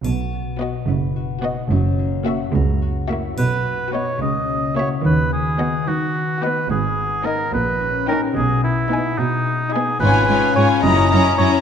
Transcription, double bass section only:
X:1
M:6/8
L:1/8
Q:3/8=72
K:B
V:1 name="Double bass section" clef=bass
B,,,3 F,,,3 | F,,,3 C,,3 | B,,,2 z C,,2 z | D,,2 z4 |
G,,,2 z A,,,2 z | B,,,2 z4 | G,,, z2 F,,, z2 |]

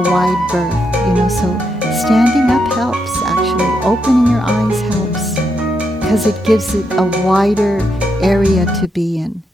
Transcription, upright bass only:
X:1
M:4/4
L:1/8
Q:1/4=136
K:Ebm
V:1 name="Upright bass" clef=bass
=D,,3 B,,,3 E,,2- | E,,3 G,,3 =D,,2- | =D,,3 B,,,3 E,,2- | E,,3 G,,3 =D,,2- |
=D,,3 B,,,3 E,,2 |]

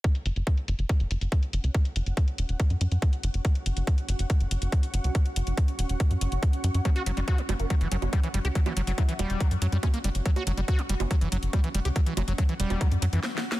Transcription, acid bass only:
X:1
M:4/4
L:1/16
Q:1/4=141
K:none
V:1 name="Acid bass" clef=bass
z16 | z16 | z16 | z16 |
^F, ^F F, G, F F, G, z F, E, F, z G, E, G, G | ^F, E, F, F, F, E, G,2 F, z F, G, ^C ^A, G, z | ^F, ^F F, G, F F, G, z F, E, F, z G, E, G, G | ^F, E, F, F, F, E, G,2 F, z F, E, z4 |]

